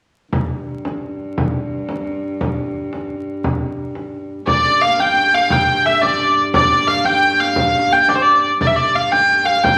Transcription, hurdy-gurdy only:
4.47 D5
4.82 F5
5.00 G5
5.34 F5
5.52 G5
5.86 E5
6.02 D5
6.55 D5
6.87 F5
7.05 G5
7.40 F5
7.57 F5
7.93 G5
8.09 D5
8.15 C5
8.22 D5
8.61 D5
8.67 E5
8.76 D5
8.95 F5
9.12 G5
9.46 F5
9.64 G5

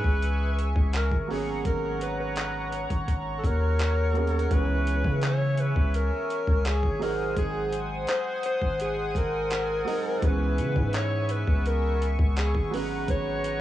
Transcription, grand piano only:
Already playing: E3 G#3 B3 C#4 G#4
1.28 F#3 A#3 B3 C#4
1.32 G#4
4.13 F#3 A#3 B3 C#4
4.17 G#4
4.49 E3 G#3 B3 C#4 G#4
6.99 F#3 G#3 C4 D#4 G#4
9.85 F#3 G#3 C4 D#4 G#4
10.20 E3 G#3 B3 C#4
10.24 G#4
12.71 F#3 G#3 B3 C#4 G#4

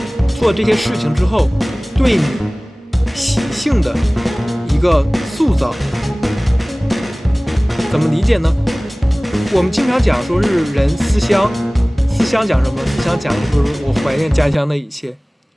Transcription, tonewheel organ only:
0.19 C#4
0.41 A#3
0.50 G#3
0.73 G#4
0.85 G#3
0.95 A#3
1.17 A#3
1.39 C#4
1.74 G#3
1.96 C#4
2.18 A#3
2.27 G#3
2.94 A#3
3.15 C#4
3.50 G#3
3.72 C#4
3.94 A#3
4.04 G#3
4.26 G#4
4.38 G#3
4.48 A#3
4.70 A#3
4.91 C#4
5.27 G#3
5.49 C#4
5.71 A#3
5.80 G#3
6.02 G#4
6.15 G#3
6.24 A#3
6.46 A#3
6.68 C#4
7.03 G#3
7.25 C#4
7.47 A#3
7.57 G#3
7.79 G#4
7.92 G#3
8.01 A#3
8.23 A#3
8.45 C#4
8.80 G#3
9.02 C#4
9.24 A#3
9.33 G#3
9.55 G#4
9.68 G#3
9.77 A#3
9.99 A#3
10.21 C#4
10.56 G#3
10.78 C#4
11.00 A#3
11.09 G#3
11.32 G#4
11.44 G#3
11.53 A#3
11.76 A#3
11.98 C#4
12.32 G#3
12.55 C#4
12.77 A#3
12.86 G#3
13.08 G#4
13.21 G#3
13.30 A#3
13.52 A#3
13.74 C#4
14.09 G#3
14.31 C#4

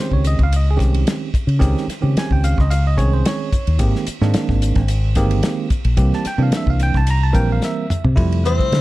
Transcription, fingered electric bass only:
0.12 C#2
0.39 C#2
0.79 C2
1.34 muted fingered electric bass stroke
1.47 C#3
1.61 C#2
1.88 muted fingered electric bass stroke
2.03 C#3
2.16 muted fingered electric bass stroke
2.31 C#2
2.58 C#2
2.98 C2
3.53 muted fingered electric bass stroke
3.67 D#2
3.80 G#1
4.07 muted fingered electric bass stroke
4.21 G#2
4.35 muted fingered electric bass stroke
4.49 G#1
4.76 G#1
5.16 G1
5.70 muted fingered electric bass stroke
5.85 A#1
5.98 C2
6.26 muted fingered electric bass stroke
6.38 C3
6.51 muted fingered electric bass stroke
6.66 C2
6.95 C2
7.35 A#1
7.90 muted fingered electric bass stroke
8.05 C3
8.17 F2
8.44 E2
8.72 D3

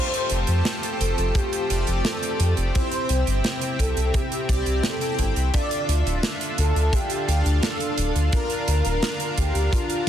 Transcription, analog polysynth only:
Already playing: A3 F4 G4 C5
1.70 A3 F4 G4 D5
2.75 C4 E4 G4 E5
4.49 C4 E4 G4 D5
5.01 C4 E4 G4 G5
5.54 D4 F4 A4 E5
7.28 D4 F4 A4 F5
8.33 D4 F4 A#4 F5

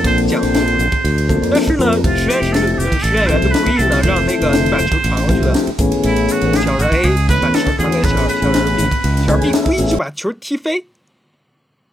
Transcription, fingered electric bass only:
0.05 A#1
0.43 A#1
0.79 A#1
0.92 muted fingered electric bass stroke
1.04 D2
1.42 F2
1.67 muted fingered electric bass stroke
1.79 F2
2.04 F1
2.42 F1
2.79 F1
2.92 muted fingered electric bass stroke
3.04 A1
3.42 C2
3.67 muted fingered electric bass stroke
3.79 C2
4.03 F1
4.42 F1
4.80 F1
4.92 muted fingered electric bass stroke
5.04 A1
5.42 C2
5.67 muted fingered electric bass stroke
5.79 A1
6.04 A1
6.42 A1
6.79 A1
7.04 C#2
7.42 E2
7.67 muted fingered electric bass stroke
7.79 E2
8.04 A1
8.42 A1
8.79 A1
9.04 C#2
9.43 E2
9.66 muted fingered electric bass stroke
9.79 A1

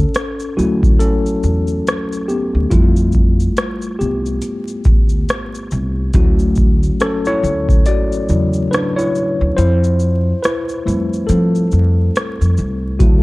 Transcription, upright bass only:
0.58 D2
1.44 E2
2.55 D2
2.72 F2
4.01 C2
4.86 D2
5.72 C2
6.15 D2
7.43 D2
8.30 E2
9.41 D2
9.58 F2
10.87 F2
11.29 F3
11.73 F2
12.41 F2
12.59 C2
13.00 D2

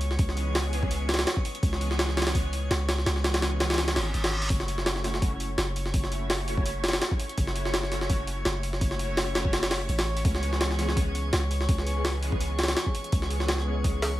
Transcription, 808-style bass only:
Already playing: C#2
0.19 C#2
1.63 C#2
2.70 C#2
3.06 C#2
3.96 G#1
4.14 G#1
4.50 F#1
5.58 F#1
5.94 F#1
7.38 F#1
8.46 F#1
8.81 F#1
9.89 A1
10.25 C#2
11.33 C#2
11.69 C#2
13.12 C#2

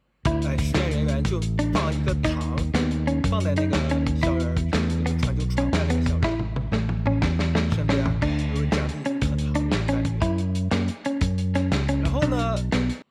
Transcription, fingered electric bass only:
0.25 D2
0.75 D2
1.25 A1
1.73 D2
2.24 D#2
2.74 D#2
3.24 F#2
3.75 D#2
4.23 E2
4.74 E2
5.23 B1
5.72 E2
6.22 A1
6.72 A1
7.22 E2
7.72 A1
8.22 D2
8.72 D2
9.22 D2
9.72 A1
10.21 F#2
10.72 F#2
11.21 F#2
11.71 C#2
12.22 B1
12.73 B1

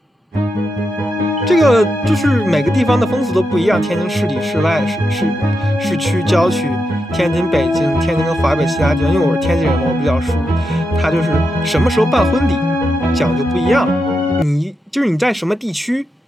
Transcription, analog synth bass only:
0.35 G#2
0.55 G#3
0.76 G#2
0.98 G#3
1.18 G#2
1.40 G#3
1.61 G#2
1.82 G#3
2.04 G#2
2.25 G#2
2.46 G#3
2.67 G#2
2.88 G#2
3.09 G#3
3.30 G#2
3.52 G#2
3.72 G#2
3.93 G#3
4.15 G#2
4.36 G#3
4.56 G#2
4.78 G#3
5.00 G#2
5.21 G#3
5.42 G#2
5.63 G#2
5.84 G#3
6.06 G#2
6.28 G#2
6.48 G#3
6.69 G#2
6.90 G#2
7.11 E2
7.32 E3
7.53 E2
7.74 E3
7.96 E2
8.17 E3
8.38 E2
8.60 E3
8.80 E2
9.01 E2
9.23 E3
9.44 E2
9.66 E2
9.86 E3
10.07 E2
10.28 E2
10.49 E2
10.70 E3
10.91 E2
11.12 E3
11.34 E2
11.55 E3
11.76 E2
11.98 E3
12.19 E2
12.40 E2
12.62 E3
12.83 E2
13.04 E2
13.25 E3
13.46 E2
13.67 E2
13.88 F#2
14.09 F#3
14.31 F#2

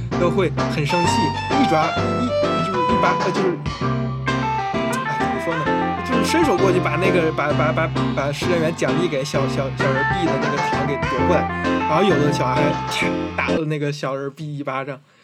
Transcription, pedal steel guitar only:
4.27 C5
4.43 A4
4.58 G4
4.74 E4
4.90 C5
5.05 A4
5.20 G4
5.35 E4
5.52 C5
5.66 A4
5.81 G4
5.97 F4
6.12 C5
6.28 A4
6.43 G4
6.59 F4
6.74 F4
9.80 C5
9.95 A4
10.11 G4
10.26 E4
10.42 C5
10.58 A4
10.73 G4
10.88 E4
11.03 C5
11.19 A4
11.34 G4
11.49 F4
11.64 C5
11.80 A4
11.95 G4
12.10 F4
12.26 A4

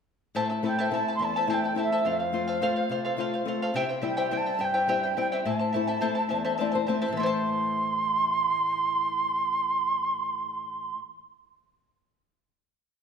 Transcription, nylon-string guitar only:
0.35 A2
0.63 A3 C4 E4
0.91 A3 C4 E4
1.19 E2
1.47 A3 C4 E4
1.75 A3 C4 E4
2.05 F2
2.32 A3 C4 F4
2.62 A3 C4 F4
2.89 C3
3.17 A3 C4 F4
3.45 A3 C4 F4
3.74 C3
4.02 G3 C4 E4
4.31 G3 C4 E4
4.59 G2
4.88 G3 C4 E4
5.17 G3 C4 E4
5.45 A2
5.75 A3 C4 E4
6.02 A3 C4 E4
6.32 E2
6.60 A3 C4 E4 D5
6.75 C5
6.88 A3 C4 E4 E5
7.08 A2
7.13 E3 A3
7.20 E4
7.24 C5 A5

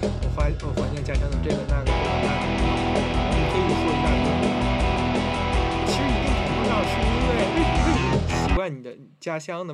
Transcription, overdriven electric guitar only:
1.87 E2 B2 E3 G3 B3 E4
2.06 E3 G3 B3 E4
2.23 E3 G3 B3
2.28 E4
2.43 E3 G3 B3 E4
2.61 E2 B2 E3 G3 B3 E4
2.96 E3 G3 B3 E4
3.14 E3 G3 B3 E4
3.32 E2 B2 E3 G3 B3
3.36 E4
3.52 E3 G3 B3 E4
3.70 E3 G3 B3 E4
3.87 E3 G3 B3 E4
4.07 E2 B2 E3 G3 B3 E4
4.43 E3 G3 B3 E4
4.61 G3 B3 E4
4.65 E3
4.81 E2 B2 E3 G3 B3
4.85 E4
4.98 E3 G3 B3 E4
5.14 E3 G3 B3 E4
5.34 E3 G3 B3 E4
5.53 E2 B2 E3 G3 B3 E4
5.91 E3 G3 B3 E4
6.10 E3 G3 B3 E4
6.28 E2 B2 E3 G3 B3 E4
6.47 E3 G3 B3 E4
6.65 E3 G3 B3
6.69 E4
6.84 E3 G3 B3 E4
7.03 E2 B2 E3 G3 B3
7.07 E4
7.39 E3 G3 B3 E4
7.58 E3 G3 B3 E4
7.76 E2
7.94 C3
8.13 E2
8.30 E2
8.48 F#2

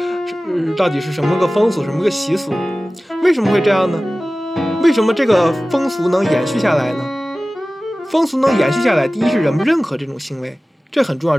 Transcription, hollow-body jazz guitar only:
1.23 F#3 A#3 F4 G#4
2.51 F#3 A#3 F4 G#4
3.44 C#3 G#3 B3 E4
4.56 F#2 E3 A#3 C#4
5.31 B2 F3 A#3 D#4
6.24 B2 F3 A#3 D#4
8.46 F3 A3 D#4 G4
9.21 F3 A3 D#4 G4

